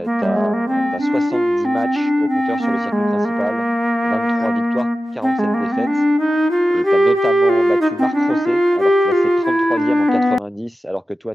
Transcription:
\new Staff \with { instrumentName = "Recorder" } { \time 4/4 \key bes \mixolydian \tempo 4 = 93 bes16 g16 aes16 bes16 c'8 d'8 f'8 c'8 d'8 c'8 | bes8 aes8 bes2~ bes8 r8 | \key f \dorian c'16 aes16 bes16 c'16 d'8 ees'8 f'8 g'8 g'8 f'8 | ees'16 c'16 d'16 ees'16 f'8 g'8 f'8 e'8 d'8 b8 | }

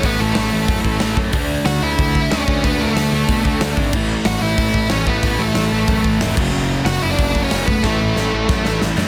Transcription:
<<
  \new Staff \with { instrumentName = "Lead electric guitar" } { \time 4/4 \key a \major \tempo 4 = 184 <b b'>8 <a a'>2. r8 | r4 <fis' fis''>8 <e' e''>4. <cis' cis''>4 | <b b'>8 <a a'>2. r8 | r4 <fis' fis''>8 <e' e''>4. <cis' cis''>8 <b b'>8~ |
<b b'>8 <a a'>2. r8 | r4 <fis' fis''>8 <e' e''>16 <d' d''>4 <cis' cis''>8. <b b'>8 | <a a'>2. r4 | }
  \new Staff \with { instrumentName = "Distorted electric guitar" } { \clef bass \time 4/4 \key a \major <a, e a>2 <a, e a>2 | <d a d'>2 <d a d'>2 | <d a d'>2 <d a d'>2 | <a, e a>2 <a, e a>2 |
<a, e a>2 <a, e a>4. <fis, cis fis>8~ | <fis, cis fis>4. <fis, cis fis>2 r8 | <a, e a>2 <a, e a>2 | }
  \new Staff \with { instrumentName = "Overdriven electric guitar" } { \clef bass \time 4/4 \key a \major <a, e a>4. <a, e a>4. <a, e a>4 | <d a d'>4. <d a d'>4. <d a d'>4 | <d a d'>4. <d a d'>4. <d a d'>4 | <a, e a>4. <a, e a>4. <a, e a>4 |
<a, e a>4. <a, e a>4. <a, e a>8 <fis, cis fis>8~ | <fis, cis fis>4 <fis, cis fis>4. <fis, cis fis>4 r8 | <a, e a>4. <a, e a>4. <a, e a>4 | }
  \new Staff \with { instrumentName = "Overdriven electric guitar" } { \clef bass \time 4/4 \key a \major <a, e a>2.~ <a, e a>8 <a, e a>8 | <d a d'>2.~ <d a d'>8 <d a d'>8 | <d a d'>2.~ <d a d'>8 <d a d'>8 | <a, e a>2.~ <a, e a>8 <a, e a>8 |
<a, e a>2.~ <a, e a>8 <fis, cis fis>8~ | <fis, cis fis>2. <fis, cis fis>8 r8 | <a, e a>2.~ <a, e a>8 <a, e a>8 | }
  \new Staff \with { instrumentName = "Picked electric bass" } { \clef bass \time 4/4 \key a \major a,,8 a,,8 a,,8 a,,8 fis,8 a,,8 a,,8 fis,8 | d,4 d,8 d,8 d,4 d,8 d,8 | d,8 d,8 d,8 d,8 b,8 d,8 d,8 gis,,8 | a,,4 a,,8 a,,8 a,,4 a,,8 a,,8 |
a,,8 a,,8 a,,8 a,,8 fis,8 a,,8 f,,8 fis,,8 | fis,,4 fis,,8 fis,,8 fis,,4 fis,,8 fis,,8 | a,,8 a,,8 a,,8 a,,8 fis,8 a,,8 a,,8 fis,8 | }
  \new DrumStaff \with { instrumentName = "Drums" } \drummode { \time 4/4 <hho bd>4 <hho sn>4 <hho bd>8 bd8 <hho sn>8 bd8 | <hho bd>4 <hho sn>4 <hho bd>8 bd8 <hho sn>8 bd8 | <hho bd>4 <hho sn>4 <hho bd>8 bd8 <hho sn>8 bd8 | <cymc bd>4 <hho sn>4 <hho bd>8 bd8 <hho sn>8 bd8 |
<hho bd>4 <hho sn>4 <hho bd>8 bd8 <hho sn>8 <cymc bd>8 | r4 <hho sn>4 <hho bd>8 bd8 <hho sn>8 bd8 | <bd sn>4 sn4 <bd sn>8 sn8 sn8 sn8 | }
>>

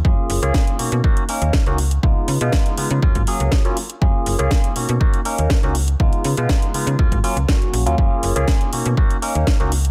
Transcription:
<<
  \new Staff \with { instrumentName = "Tine electric piano" } { \time 4/4 \key b \lydian \tempo 4 = 121 <ais cis' eis' gis'>8. <ais cis' eis' gis'>8. <ais cis' dis' fis'>8 <ais cis' dis' fis'>8 <ais cis' dis' ais'>8. <ais cis' dis' fis'>16 r8 | <gis b dis' eis'>8. <gis b dis' eis'>8. <gis b dis' eis'>8 <fis ais cis' eis'>8 <fis ais cis' gis'>8. <fis ais cis' eis'>16 r8 | <ais cis' eis' gis'>8. <ais cis' eis' gis'>8. <ais cis' dis' fis'>8 <ais cis' dis' fis'>8 <ais cis' dis' ais'>8. <ais cis' dis' fis'>16 r8 | <gis b dis' eis'>8. <gis b dis' eis'>8. <gis b dis' eis'>8 <fis ais cis' eis'>8 <fis ais cis' eis'>16 r16 <fis ais cis' fis'>8. <fis ais cis' eis'>16 |
ais8. <ais cis' eis' gis'>8. <ais cis' dis' fis'>8 <ais cis' dis' fis'>8 <ais cis' dis' ais'>8. <ais cis' dis' fis'>16 r8 | }
  \new Staff \with { instrumentName = "FM bass" } { \clef bass \time 4/4 \key b \lydian fis,16 r16 fis,,16 cis,16 r8 b,16 b,16 r8. dis,16 r16 cis,8. | cis,16 r16 cis16 b,16 r8 cis16 cis16 dis,16 gis,16 r16 cis,16 r4 | fis,16 r16 fis,,16 cis,16 r8 b,16 b,16 r8. dis,16 r16 cis,8. | cis,16 r16 cis16 b,16 r8 cis16 cis16 dis,16 gis,16 r16 cis,16 r8 ais,,16 dis,16 |
fis,16 r16 fis,,16 cis,16 r8 b,16 b,16 r8. dis,16 r16 cis,8. | }
  \new DrumStaff \with { instrumentName = "Drums" } \drummode { \time 4/4 bd8 hho16 hh16 <bd sn>16 hh16 hho16 hh16 bd16 hh16 hho16 hh16 <bd sn>16 hh16 hho16 hh16 | bd8 hho16 hh16 <bd sn>16 hh16 hho16 hh16 bd16 <hh bd>16 hho16 hh16 <bd sn>16 hh16 hho16 hh16 | bd8 hho16 hh16 <bd sn>16 hh16 hho16 hh16 bd16 hh16 hho16 hh16 <bd sn>16 hh16 hho16 hh16 | bd16 hh16 hho16 hh16 <bd sn>16 hh16 hho16 hh16 bd16 <hh bd>16 hho16 hh16 <bd sn>16 hh16 hho16 hh16 |
bd8 hho16 hh16 <bd sn>16 hh16 hho16 hh16 bd16 hh16 hho16 hh16 <bd sn>16 hh16 hho16 hh16 | }
>>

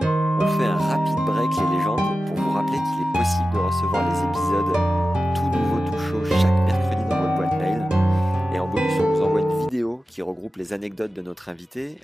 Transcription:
<<
  \new Staff \with { instrumentName = "Flute" } { \time 4/4 \key c \minor \tempo 4 = 76 c'''4 bes''8 c'''4. bes''4 | aes''8 c'''8 bes''8 c'''8 bes''8 aes''4 r8 | a''8 fis''4. a''4 a''4 | }
  \new Staff \with { instrumentName = "Nylon-string guitar" } { \clef bass \time 4/4 \key c \minor << { c''8 ees''4. f''8 g''4. | aes''4 f''4 d''4. r8 | c''4 d''4 c''4 b'16 a'8. | } \\ { ees8 g8 <g c'>8 c'8 ees8 g8 <g c'>8 c'8 | f,8 c8 <d c'>8 d8 f,8 c8 <d c'>8 d8 | fis,8 c8 <dis c'>8 dis8 fis,8 c8 <dis c'>8 dis8 | } >> }
>>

